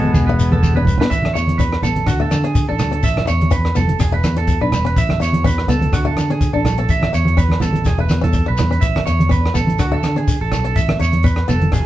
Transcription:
Already playing: B2 G#3 B3 A4
0.03 high conga
0.14 E1 G#4, kick, high conga, shekere
0.27 A3 B4, kick
0.39 shekere
0.51 B3 A4, kick, high conga
0.62 kick, high conga, shekere
0.74 C#4 B4, high conga
0.85 kick, low conga, shekere
0.98 B3 B4, snare, low conga, shekere
1.10 A1 E5, kick, closed hi-hat, shekere
1.23 cross-stick, high conga
1.34 E2 A3 C#5, closed hi-hat, shekere
1.48 closed hi-hat, high conga
1.58 C#4 B4, kick, closed hi-hat, shekere
1.72 cross-stick
1.83 A1 B3 A4, closed hi-hat, low conga, shekere
1.96 closed hi-hat, high conga
2.06 D2 F#4, kick, cross-stick, closed hi-hat, shekere
2.20 A3 A4
2.31 D3, cross-stick, closed hi-hat, high conga, shekere
2.44 C#4 G#4, closed hi-hat
2.55 kick, closed hi-hat, shekere
2.68 A1 D4 A4
2.79 D2, cross-stick, closed hi-hat, low conga, shekere
2.91 C#4 A4, closed hi-hat
3.03 A1 E5, kick, closed hi-hat, shekere
3.17 cross-stick, high conga
3.27 E2 A3 C#5, closed hi-hat, shekere
3.41 closed hi-hat, high conga
3.51 C#4 B4, kick, closed hi-hat, shekere
3.65 cross-stick
3.75 F1 B3 A4, closed hi-hat, low conga, shekere
3.88 closed hi-hat, high conga
3.99 E1 G#4, kick, cross-stick, closed hi-hat, shekere
4.12 A3 B4
4.24 E2, cross-stick, closed hi-hat, high conga, shekere
4.36 C#4 A4, closed hi-hat
4.47 kick, closed hi-hat, shekere
4.61 B1 D4 B4
4.72 E1, cross-stick, closed hi-hat, low conga, shekere
4.85 C#4 B4, closed hi-hat
4.96 A1 E5, kick, closed hi-hat, shekere
5.09 cross-stick, high conga
5.20 E2 A3 C#5, closed hi-hat, shekere
5.33 closed hi-hat, high conga
5.44 C#4 B4, kick, closed hi-hat, shekere
5.58 cross-stick
5.67 C#2 B3 A4, closed hi-hat, low conga, shekere
5.82 closed hi-hat, high conga
5.92 D2 F#4, kick, cross-stick, closed hi-hat, shekere
6.05 A3 A4
6.16 D3, cross-stick, closed hi-hat, high conga, shekere
6.30 C#4 G#4, closed hi-hat
6.41 kick, closed hi-hat, shekere
6.53 A1 D4 A4
6.65 A#1, cross-stick, closed hi-hat, low conga, shekere
6.78 C#4 A4, closed hi-hat
6.88 A1 E5, kick, closed hi-hat, shekere
7.01 cross-stick, high conga
7.13 E2 A3 C#5, closed hi-hat, shekere
7.25 closed hi-hat, high conga
7.37 C#4 B4, kick, closed hi-hat, shekere
7.49 cross-stick, high conga
7.60 A1 B3 A4, closed hi-hat, low conga, shekere
7.73 closed hi-hat, high conga
7.85 E1 G#4, kick, cross-stick, closed hi-hat, shekere
7.98 A3 B4
8.09 E2, cross-stick, closed hi-hat, high conga, shekere
8.21 C#4 A4, closed hi-hat, low conga
8.33 kick, closed hi-hat, shekere
8.46 B1 B4, muted steel-string acoustic guitar stroke
8.57 E2, cross-stick, closed hi-hat, low conga, shekere
8.71 C#4 B4, closed hi-hat
8.81 A1 E5, kick, closed hi-hat, shekere
8.96 cross-stick, high conga
9.06 E2 A3 C#5, closed hi-hat, shekere
9.20 closed hi-hat, high conga
9.29 C#4 B4, kick, closed hi-hat, shekere
9.46 cross-stick
9.54 A1 B3 A4, closed hi-hat, low conga, shekere
9.67 closed hi-hat, high conga
9.79 D2 F#4, kick, cross-stick, closed hi-hat, shekere
9.92 A3 A4
10.03 D3, cross-stick, closed hi-hat, high conga, shekere
10.16 C#4 G#4, closed hi-hat
10.28 kick, closed hi-hat, shekere
10.41 A1 A4
10.52 B1, cross-stick, closed hi-hat, low conga, shekere
10.64 C#4 A4, closed hi-hat
10.75 A1 E5, kick, closed hi-hat, shekere
10.89 cross-stick, high conga
10.99 E2 A3 C#5, closed hi-hat, shekere
11.13 closed hi-hat, high conga
11.23 C#4 B4, kick, closed hi-hat, shekere
11.36 cross-stick
11.48 F1 B3 A4, closed hi-hat, low conga, shekere
11.61 closed hi-hat, high conga
11.72 E1 G#4, kick, cross-stick, closed hi-hat, shekere

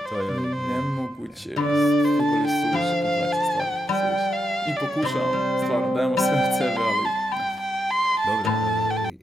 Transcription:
0.06 C5
0.14 D5
0.20 C5
0.29 D5
0.38 C5
0.44 D5
0.53 C5
1.56 D3, high woodblock
1.61 D5
2.05 C5
2.19 A5
2.47 G5
2.73 F3 F5, high woodblock
3.05 F5
3.33 A5
3.60 G5
3.89 G3 G5, high woodblock
4.33 F5
4.77 D5
5.02 C3 C5, high woodblock
5.33 G3
5.62 C4
6.17 G3 G5, high woodblock
6.61 F5
6.76 C6
7.05 A5
7.32 G5, high woodblock
7.60 G5
7.91 C6
8.20 A5
8.45 A2 A5, high woodblock
8.91 G5
8.97 A5
9.05 G5

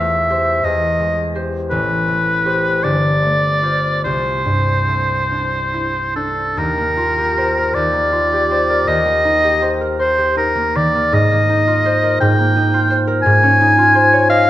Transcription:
Already playing: E2 A3 F4 C5 E5
0.30 G4 C5
0.64 E2 D#5
0.99 G#3
1.35 G4 C5
1.71 A1 B4
2.08 A3
2.45 G4 C5
2.83 G1 D5
3.23 A3
3.63 F4 C5
4.04 C2 C5
4.45 G2
4.88 A3
5.31 D4
5.74 E4
6.16 D4 A4
6.57 D#2 A#4
6.78 A#3
6.97 F4
7.18 G4
7.37 C5
7.58 A#4
7.74 D#2 D5
7.93 A#3
8.12 F4
8.33 G4
8.51 C5
8.70 A#4
8.87 D#2 D#5
9.06 A#3
9.25 D#4
9.44 G4
9.62 C5
9.81 A#4
9.99 C5
10.18 G4
10.36 D#4 A#4
10.55 A#3
10.75 D#3 D5
10.95 A#3
11.12 G#2 D#5
11.31 A#3
11.49 D#4
11.67 F4
11.86 C5
12.03 A#4
12.20 G#2 G5
12.39 A#3
12.56 D#4
12.74 F4
12.90 C5
13.07 A#4
13.22 G#2 G#5
13.43 C#4
13.61 D#4
13.78 F4
13.95 C5
14.12 C#5
14.30 D#5 F5

